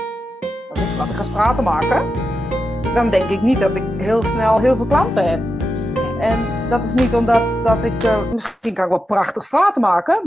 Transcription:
Already playing: nylon-string guitar A#4
0.42 nylon-string guitar C5
0.76 fingered electric bass A#1, steel-string acoustic guitar A#2 D#3 F3 A#3 D#4 G#4, nylon-string guitar G#4, kick, crash
1.10 fingered electric bass A#1, steel-string acoustic guitar F3 A#3 D#4 G#4
1.45 fingered electric bass G#1, steel-string acoustic guitar F3 A#3 D#4 G#4, kick
1.80 fingered electric bass A#1, steel-string acoustic guitar F3 A#3 D#4 G#4, nylon-string guitar A#4
2.15 fingered electric bass C2, steel-string acoustic guitar A#2 D#3 F3 A#3 D#4 G#4, kick
2.49 fingered electric bass A#1, nylon-string guitar C5
2.83 steel-string acoustic guitar F3 A#3 D#4 G#4, nylon-string guitar A#4, kick
3.19 fingered electric bass F1, nylon-string guitar G#4
3.53 fingered electric bass G1, steel-string acoustic guitar G2 D3 F3 A#3 D4 G4, nylon-string guitar G4, kick
4.22 fingered electric bass D2, steel-string acoustic guitar F3 A#3 D4 G4, nylon-string guitar A#4, kick
4.56 fingered electric bass A#1, steel-string acoustic guitar F3 A#3 D4 G4
4.90 steel-string acoustic guitar G2 D3 F3 A#3 D4 G4, kick
5.26 fingered electric bass G1
5.59 fingered electric bass G1, steel-string acoustic guitar F3 A#3 D4 G4, kick
5.96 fingered electric bass F1, nylon-string guitar C5
6.29 fingered electric bass A#1, steel-string acoustic guitar A#2 D#3 F3 A#3 D#4 G#4, nylon-string guitar G#4, kick
6.65 fingered electric bass A#1
6.97 fingered electric bass G#1, steel-string acoustic guitar F3 A#3 D#4 G#4, kick, clap
7.32 fingered electric bass A#1, steel-string acoustic guitar F3 A#3 D#4 G#4, nylon-string guitar A#4
7.67 fingered electric bass C2, steel-string acoustic guitar A#2 D#3 F3 A#3 D#4 G#4, kick
8.02 fingered electric bass A#1, nylon-string guitar C5, clap

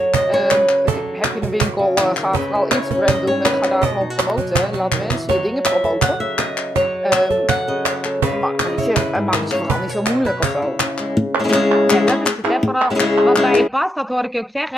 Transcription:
Already playing: nylon-string guitar F#3 F#4 A4 C#5
0.14 nylon-string guitar D#5, cajon bass, clap
0.32 nylon-string guitar C#3 C#5
0.50 nylon-string guitar B4, cajon slap, clap
0.69 nylon-string guitar F#4, clap
0.87 nylon-string guitar F#3 A4, cajon bass
1.07 cajon slap
1.24 nylon-string guitar F#4, cajon slap, clap
1.42 nylon-string guitar F#4, cajon bass
1.60 cajon bass, clap
1.79 nylon-string guitar C#3
1.98 nylon-string guitar E3, cajon slap, clap
2.16 nylon-string guitar D#3, clap
2.33 nylon-string guitar C#3 B4, cajon bass, cajon slap
2.55 nylon-string guitar E4
2.71 nylon-string guitar C#5, cajon slap, clap
2.91 nylon-string guitar C#4, cajon bass
3.08 nylon-string guitar D#5, cajon bass, clap
3.27 nylon-string guitar G#2 C#5
3.45 nylon-string guitar D#3 B4, cajon slap, clap
3.64 nylon-string guitar C#3, clap
3.82 nylon-string guitar B2 D#5, cajon bass
4.01 nylon-string guitar D#4, cajon slap
4.10 nylon-string guitar F#4
4.19 cajon slap, clap
4.37 nylon-string guitar F#3, cajon bass
4.55 nylon-string guitar F#4, cajon bass, clap
4.73 nylon-string guitar F#3, cajon slap
4.92 nylon-string guitar D#3, cajon bass, clap
5.10 nylon-string guitar E3, cajon bass, clap
5.29 nylon-string guitar F#3 C#5, cajon bass, cajon slap
5.48 cajon slap
5.65 nylon-string guitar E5, cajon slap, clap
5.84 nylon-string guitar A4, cajon bass, cajon slap
6.02 nylon-string guitar F#5, cajon bass, clap
6.20 nylon-string guitar C#3 E5
6.38 nylon-string guitar D#5, cajon slap, clap
6.57 clap
6.75 nylon-string guitar F#3 C#5, cajon bass, cajon slap
7.12 nylon-string guitar E5, cajon slap, clap
7.30 nylon-string guitar A4, cajon bass, cajon slap
7.49 nylon-string guitar F#5, cajon bass, clap
7.68 nylon-string guitar C#3 D#5
7.85 nylon-string guitar C#5, cajon slap, clap
8.04 nylon-string guitar A4, clap
8.22 nylon-string guitar C#3 B4, cajon bass
8.41 cajon slap
8.60 nylon-string guitar D#5, cajon slap, clap
8.78 nylon-string guitar E4 C#5, cajon bass
8.96 nylon-string guitar B4, cajon bass, clap
9.15 nylon-string guitar G#2
9.33 nylon-string guitar D#3, cajon slap, clap
9.51 nylon-string guitar C#3 C#5, clap
9.70 nylon-string guitar B2 B4, cajon bass
9.89 nylon-string guitar C#5, cajon slap
10.06 nylon-string guitar D#5, cajon slap, clap
10.25 nylon-string guitar F#3 B4, cajon bass, cajon slap
10.43 nylon-string guitar C#3 C#5, cajon bass, clap
10.62 nylon-string guitar E4
10.80 nylon-string guitar C#4, cajon slap, clap
10.98 nylon-string guitar G#3, clap
11.17 muted nylon-string guitar stroke
11.39 nylon-string guitar G#3 C#4 E4 G#4
11.44 nylon-string guitar G#3 C#4 E4 G#4
11.48 nylon-string guitar G#3 C#4 E4 G#4
11.53 nylon-string guitar C#3 G#3 C#4 E4 G#4, clap
11.89 nylon-string guitar C#3 G#3 C#4 E4 G#4, clap
12.07 nylon-string guitar C#4 E4 G#4, clap
12.25 muted nylon-string guitar stroke, clap
12.44 nylon-string guitar C#4 E4 G#4
12.63 muted nylon-string guitar stroke
12.90 nylon-string guitar G#3 C#4 E4 G#4
12.95 nylon-string guitar G#3 C#4 E4 G#4
12.99 nylon-string guitar C#3 G#3 C#4 E4 G#4, clap
13.36 nylon-string guitar C#3 G#3 C#4 E4 G#4, clap
13.54 nylon-string guitar C#4 E4 G#4, clap

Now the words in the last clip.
Um, het, heb je een winkel, uh, ga vooral Instagram doen en ga daar gewoon promoten. En laat mensen je dingen promoten. Um, maar weet je, maak het je vooral niet zo moeilijk of zo. Ja, dat is het. Hè. Vooral wat bij je past, dat hoor ik je ook zeggen.